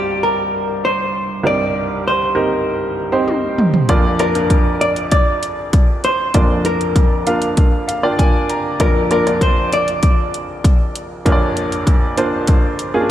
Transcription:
Already playing: upright piano C2 G2 C4 D#4 G4 D5 F5, hollow-body jazz guitar G4
0.23 hollow-body jazz guitar A#4
0.85 hollow-body jazz guitar C5
1.43 upright piano C2 G2 C4 D#4 G4 A#4, hollow-body jazz guitar D5
2.08 hollow-body jazz guitar C5
2.35 upright piano C4 D#4 G4 A#4
3.12 upright piano C4 D#4 G4 C5
3.28 high tom
3.58 mid tom
3.74 floor tom
3.89 upright piano A#1 F2 A#3 D4 F4 D5, kick, closed hi-hat
4.19 upright piano A#3 D4 F4 D5, hollow-body jazz guitar A#4, closed hi-hat
4.35 upright piano A#3 D4 F4 A#4, closed hi-hat
4.50 kick, closed hi-hat
4.81 hollow-body jazz guitar D5, closed hi-hat
4.96 closed hi-hat
5.12 hollow-body jazz guitar D5, kick, closed hi-hat
5.43 closed hi-hat
5.73 kick, closed hi-hat
6.04 hollow-body jazz guitar C5, closed hi-hat
6.34 upright piano A#1 F2 A#3 D4 F4 D5, kick, closed hi-hat
6.65 hollow-body jazz guitar A#4, closed hi-hat
6.81 closed hi-hat
6.96 kick, closed hi-hat
7.27 upright piano A#3 D4 F4 F5, closed hi-hat
7.42 closed hi-hat
7.57 kick, closed hi-hat
7.88 upright piano F5, closed hi-hat
8.03 upright piano A#3 D4 F4 D5 G5
8.19 upright piano G#5, kick, closed hi-hat
8.50 upright piano A#5, closed hi-hat
8.80 upright piano A#1 F2 A#3 D4 F4 D5, hollow-body jazz guitar A#4, kick, closed hi-hat
9.11 upright piano A#3 D4 F4 D5, hollow-body jazz guitar A#4, closed hi-hat
9.27 upright piano A#3 D4 F4 D5, closed hi-hat
9.41 hollow-body jazz guitar C5, kick, closed hi-hat
9.73 hollow-body jazz guitar D5, closed hi-hat
9.88 closed hi-hat
10.03 kick, closed hi-hat
10.34 closed hi-hat
10.64 kick, closed hi-hat
10.96 closed hi-hat
11.26 upright piano A#1 F2 A#3 D4 F4 C#5, kick, closed hi-hat
11.32 upright piano D5
11.57 closed hi-hat
11.72 closed hi-hat
11.87 kick, closed hi-hat
12.17 upright piano A#3 D4 F4 C5, closed hi-hat
12.47 kick, closed hi-hat
12.79 closed hi-hat
12.94 upright piano A#3 C#4 F4 G#4
13.01 upright piano D4

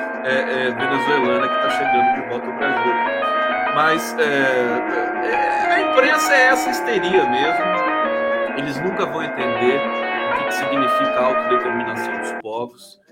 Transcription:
Already playing: clean electric guitar D#2 C3
0.14 clean electric guitar D#2 C3
0.31 clean electric guitar D#2 A#2
0.60 clean electric guitar D#2 A#2
0.77 clean electric guitar D#2 A#2, overdriven electric guitar F#4
0.94 overdriven electric guitar A#4
1.05 clean electric guitar D#2 A#2
1.23 clean electric guitar D#2 C3, overdriven electric guitar C#5
1.40 overdriven electric guitar D#5
1.51 clean electric guitar D#2 C3
1.67 clean electric guitar D#2 C3, overdriven electric guitar F#5
1.86 overdriven electric guitar G5
1.96 clean electric guitar D#2 C3
2.13 clean electric guitar D#2 A#2
2.42 clean electric guitar D#2 A#2
2.59 clean electric guitar D#2 A#2, overdriven electric guitar F#4
2.77 overdriven electric guitar A#4
2.87 clean electric guitar D#2 A#2
3.04 clean electric guitar D#2 C3, overdriven electric guitar C#5
3.22 overdriven electric guitar D#5
3.33 clean electric guitar D#2 C3
3.49 clean electric guitar D#2 C3, overdriven electric guitar F#5
3.67 overdriven electric guitar D#5
3.78 clean electric guitar D#2 C3
3.94 clean electric guitar D#2 A#2
4.23 clean electric guitar D#2 A#2
4.40 clean electric guitar G#2 D#3
4.68 clean electric guitar G#2 D#3
4.85 clean electric guitar G#2 F3
5.14 clean electric guitar G#2 F3
5.31 clean electric guitar G#2 F3, overdriven electric guitar G#5
5.59 clean electric guitar G#2 F3
5.64 overdriven electric guitar F5
5.75 clean electric guitar G#2 D#3
5.79 overdriven electric guitar D#5
5.95 overdriven electric guitar C5
6.05 clean electric guitar G#2 D#3
6.11 overdriven electric guitar D#5
6.21 clean electric guitar G#2 D#3
6.25 overdriven electric guitar F#5
6.50 clean electric guitar G#2 D#3
6.66 clean electric guitar G#2 F3
6.95 clean electric guitar G#2 F3
7.10 clean electric guitar G#2 F3
7.14 overdriven electric guitar G#5
7.40 clean electric guitar G#2 F3
7.45 overdriven electric guitar F5
7.57 clean electric guitar G#2 D#3, overdriven electric guitar D#5
7.74 overdriven electric guitar C5
7.85 clean electric guitar G#2 D#3, overdriven electric guitar D#5
8.02 clean electric guitar D#2 A#2, overdriven electric guitar C#5
8.31 clean electric guitar D#2 A#2
8.47 clean electric guitar D#2 C3
8.75 clean electric guitar D#2 C3
8.92 clean electric guitar D#2 C3
9.20 clean electric guitar D#2 C3
9.37 clean electric guitar D#2 A#2, overdriven electric guitar C#5
9.55 overdriven electric guitar F#4
9.65 clean electric guitar D#2 A#2
9.70 overdriven electric guitar C#5
9.83 clean electric guitar D#2 A#2
9.87 overdriven electric guitar C#5
10.03 overdriven electric guitar F#4
10.12 clean electric guitar D#2 A#2
10.18 overdriven electric guitar C#5
10.28 clean electric guitar D#2 C3, overdriven electric guitar C#5
10.47 overdriven electric guitar F#4
10.57 clean electric guitar D#2 C3
10.63 overdriven electric guitar C#5
10.74 clean electric guitar D#2 C3, overdriven electric guitar D#5
11.02 clean electric guitar D#2 C3
11.19 clean electric guitar D#2 A#2
11.48 clean electric guitar D#2 A#2
11.66 clean electric guitar A#2 F3
11.94 clean electric guitar A#2 F3
12.11 clean electric guitar A#2 G3

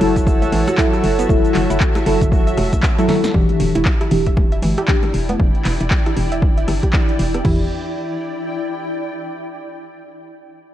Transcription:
Already playing: ambient pad F#4 E5 A5, analog synth pad C#5 F#5 A5 E6
0.01 fm bass F#1, synth stab F#3 E4 A4, open hi-hat, muted conga
0.16 synth arpeggio sound E5, kick, closed hi-hat, cabasa
0.27 kick, cabasa
0.42 synth arpeggio sound E5, closed hi-hat, muted conga, cabasa
0.52 fm bass A1, synth arpeggio sound E3, open hi-hat, high conga
0.67 synth arpeggio sound F#4, cross-stick, closed hi-hat, muted conga, cabasa
0.78 synth stab F#3 E4 A4, kick, clap, cabasa
0.93 cross-stick, closed hi-hat, cabasa
1.03 fm bass F#1, open hi-hat, muted conga
1.19 synth arpeggio sound B3, closed hi-hat, cabasa
1.29 fm bass F#1, synth stab F#3 E4 A4, kick, muted conga, cabasa
1.45 closed hi-hat, cabasa
1.55 fm bass F#1, clap, open hi-hat, low conga
1.70 fm bass F#1, synth arpeggio sound E4, closed hi-hat, muted conga, cabasa
1.80 kick, clap, cabasa
1.95 synth arpeggio sound E4, cross-stick, closed hi-hat, muted conga, cabasa
2.06 fm bass F#1, synth stab F#3 E4 A4, open hi-hat
2.21 synth arpeggio sound E5, kick, closed hi-hat, low conga, cabasa
2.32 kick, muted conga, cabasa
2.47 synth arpeggio sound E5, closed hi-hat, cabasa
2.57 fm bass E1, cross-stick, open hi-hat, muted conga, high conga
2.73 fm bass B1, synth arpeggio sound E5, kick, closed hi-hat, high conga, cabasa
2.83 kick, clap, cabasa
2.98 synth stab F#3 E4 A4, synth arpeggio sound E4, closed hi-hat, muted conga, cabasa
3.08 synth stab F#3 E4 A4, snare, open hi-hat, low conga
3.24 snare, closed hi-hat, muted conga, high conga, cabasa
3.34 fm bass E1, synth stab E3 D4 G4, ambient pad E4, kick
3.49 ambient pad D5, closed hi-hat, muted conga
3.60 fm bass E1, ambient pad G5, open hi-hat, low conga
3.75 fm bass E1, synth arpeggio sound E4, closed hi-hat, muted conga
3.85 kick, clap
4.01 synth arpeggio sound E4, cross-stick, closed hi-hat
4.11 fm bass E1, synth stab E3 D4 G4, open hi-hat, muted conga
4.26 synth arpeggio sound E5, kick, closed hi-hat
4.37 kick, muted conga
4.52 synth arpeggio sound E5, closed hi-hat
4.62 fm bass G1, synth arpeggio sound E3, open hi-hat, high conga
4.77 synth arpeggio sound G4, cross-stick, closed hi-hat, muted conga
4.88 synth stab E3 D4 G4, kick, clap
5.03 cross-stick, closed hi-hat, muted conga
5.14 fm bass E1, open hi-hat
5.29 synth arpeggio sound B3, closed hi-hat, high conga
5.39 fm bass E1, synth stab E3 D4 G4, kick
5.55 closed hi-hat
5.65 fm bass E1, clap, open hi-hat
5.80 fm bass E1, synth arpeggio sound E4, closed hi-hat
5.90 kick, clap
6.06 synth arpeggio sound E4, cross-stick, closed hi-hat
6.16 fm bass E1, synth stab E3 D4 G4, open hi-hat
6.32 synth arpeggio sound E5, closed hi-hat
6.42 kick
6.57 synth arpeggio sound E5, closed hi-hat
6.68 fm bass G1, synth arpeggio sound E3, cross-stick, open hi-hat
6.83 synth arpeggio sound G4, kick, closed hi-hat
6.93 synth stab E3 D4 G4, kick, clap
7.09 closed hi-hat
7.19 fm bass E1, open hi-hat
7.34 synth arpeggio sound B3, cross-stick, closed hi-hat
7.44 fm bass E1, synth stab E3 D4 G4, ambient pad E4, synth arpeggio sound E4, kick, floor tom, crash
7.54 ambient pad D5
7.62 ambient pad G5

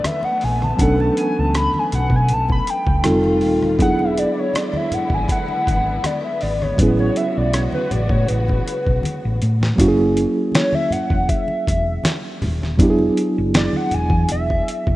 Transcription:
Already playing: string section E3 A3 B3, reed electric piano F#3 B3 C#4 D4 A4
0.04 analog synth lead E5, cross-stick, closed hi-hat, muted conga, high conga
0.23 analog synth lead F#5, muted conga
0.41 fingered electric bass A#1, analog synth lead G#5, open hi-hat
0.62 analog synth lead A5, cross-stick, high conga
0.77 fingered electric bass B1, reed electric piano F#3 B3 C#4, kick, closed hi-hat, low conga
0.81 reed electric piano D4 A4, analog synth lead F#5
1.00 analog synth lead A5, muted conga
1.17 analog synth lead G#5, closed hi-hat
1.39 fingered electric bass C#2, analog synth lead A5
1.55 analog synth lead B5, cross-stick, closed hi-hat
1.74 high conga
1.79 analog synth lead G#5
1.92 fingered electric bass B1, analog synth lead F#5, closed hi-hat, low conga
2.10 fingered electric bass B2, kick
2.16 analog synth lead G#5
2.29 fingered electric bass B1, closed hi-hat, muted conga
2.33 analog synth lead A5
2.49 analog synth lead B5, kick, muted conga
2.67 analog synth lead G5, closed hi-hat
2.87 fingered electric bass C#2, kick
3.03 fingered electric bass F1, string section D#3 G3 F4, reed electric piano G3 C4 D#4 F4 A4, cross-stick, closed hi-hat, muted conga, high conga
3.24 muted conga
3.41 fingered electric bass D#1, open hi-hat
3.62 cross-stick, high conga
3.77 fingered electric bass E1, string section D3 G#3 B3 E4, reed electric piano F#3 B3 D4, kick, closed hi-hat, muted conga, low conga
3.81 reed electric piano E4 G#4, analog synth lead F#5
3.99 analog synth lead E5, muted conga
4.17 analog synth lead D5, closed hi-hat
4.39 analog synth lead C#5
4.54 analog synth lead D5, cross-stick, closed hi-hat, muted conga
4.73 analog synth lead E5, muted conga, high conga
4.91 analog synth lead F#5, muted fingered electric bass stroke, closed hi-hat, low conga
5.10 fingered electric bass G#1, kick
5.14 analog synth lead G#5
5.28 analog synth lead F#5, kick, closed hi-hat, muted conga
5.48 muted conga
5.67 fingered electric bass G#1, kick, closed hi-hat
6.04 analog synth lead D5, cross-stick, closed hi-hat, high conga
6.24 analog synth lead E5
6.41 fingered electric bass G#1, analog synth lead D5, open hi-hat
6.62 analog synth lead C#5, cross-stick, high conga
6.77 fingered electric bass A1, string section C#3 F#4, reed electric piano F#3 B3 C#4, analog synth lead B4, kick, closed hi-hat, muted conga, low conga
6.81 reed electric piano E4 G#4
6.99 analog synth lead C#5, muted conga
7.16 analog synth lead E5, closed hi-hat
7.37 fingered electric bass B1, analog synth lead D5
7.53 analog synth lead C#5, cross-stick, closed hi-hat
7.72 analog synth lead B4, high conga
7.91 fingered electric bass A1, analog synth lead D5, closed hi-hat, low conga
8.09 fingered electric bass A2, analog synth lead C#5, kick
8.27 fingered electric bass A1, analog synth lead B4, closed hi-hat, muted conga
8.48 kick, muted conga
8.68 closed hi-hat
8.87 fingered electric bass B1, kick
9.03 muted fingered electric bass stroke, closed hi-hat, muted conga, high conga
9.25 fingered electric bass A1
9.42 fingered electric bass A2, closed hi-hat
9.61 snare, high conga
9.76 reed electric piano F#3 A#3 C#4, kick, closed hi-hat, low conga
9.80 fingered electric bass F#1, reed electric piano E4 F#4
9.88 reed electric piano G#4
9.97 muted conga
10.17 closed hi-hat
10.52 analog synth lead C#5, snare, closed hi-hat, muted conga
10.73 analog synth lead E5, muted conga, high conga
10.91 analog synth lead F#5, muted fingered electric bass stroke, closed hi-hat, low conga
11.10 fingered electric bass E1, kick
11.29 analog synth lead E5, kick, closed hi-hat
11.48 muted conga
11.67 fingered electric bass E1, kick, closed hi-hat
12.04 snare, closed hi-hat, high conga
12.42 fingered electric bass D#1, open hi-hat, low conga
12.62 snare, high conga
12.77 fingered electric bass E1, reed electric piano F#3 B3 D4, kick, closed hi-hat, muted conga, low conga
12.81 reed electric piano E4 G4
12.90 reed electric piano G#4
12.99 muted conga
13.17 closed hi-hat
13.38 fingered electric bass F#1
13.54 analog synth lead D5, snare, closed hi-hat
13.73 analog synth lead F#5, high conga
13.91 fingered electric bass E1, analog synth lead G#5, closed hi-hat, low conga
14.10 fingered electric bass E2, kick
14.28 fingered electric bass E1, analog synth lead E5, closed hi-hat, muted conga
14.50 kick
14.68 closed hi-hat
14.87 fingered electric bass F#1, kick

